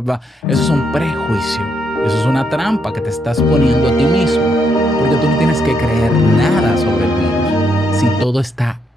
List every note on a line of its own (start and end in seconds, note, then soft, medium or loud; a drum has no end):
0.43 3.35 D#3 soft
0.43 4.34 G3 soft
0.43 3.82 D#4 soft
0.49 4.28 A#4 soft
0.49 2.99 A#4 soft
0.49 2.99 A#5 soft
0.49 triangle soft
0.53 1.91 D#2 soft
0.53 2.85 G4 soft
1.95 3.33 D#4 soft
1.95 3.33 G4 soft
1.95 3.33 A#4 soft
2.90 4.71 A#4 medium
3.36 7.43 D#2 soft
3.36 4.71 D#2 soft
3.36 6.09 D#3 soft
3.36 6.05 A#3 soft
3.36 3.80 D#5 soft
3.36 4.71 G5 soft
3.60 5.87 A#3 soft
3.83 5.64 D#4 soft
3.83 4.29 F5 soft
4.28 5.19 A#4 soft
4.28 6.09 D#5 soft
4.52 4.96 D#5 soft
4.75 8.24 G3 soft
4.75 8.24 D#4 soft
4.75 6.12 G4 medium
4.75 8.24 A#4 soft
4.75 6.09 A#5 soft
4.75 8.24 A#5 soft
4.98 7.23 D#5 soft
5.20 6.99 A#4 soft
5.65 6.31 D#4 soft
5.88 6.54 A#3 soft
6.10 8.24 D#3 soft
6.10 7.44 C4 soft
6.10 7.48 F4 medium
6.10 8.24 D#5 soft
6.10 6.54 A#5 soft
6.33 8.24 D#4 soft
6.55 8.24 A#3 soft
6.55 7.01 G5 soft
7.00 7.93 A#4 soft
7.00 7.47 G#5 soft
7.24 7.69 D#5 soft
7.46 8.24 G2 soft
7.46 8.24 A#3 soft
7.46 8.24 D#4 soft
7.46 8.24 G5 soft
7.46 8.24 A#5 soft
7.70 8.24 D#5 soft
7.94 8.24 A#4 soft
8.18 8.24 G4 soft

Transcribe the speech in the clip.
bla. Eso es un prejuicio. Eso es una trampa que te estás poniendo a ti mismo. Porque tú no tienes que creer nada sobre el virus si todo está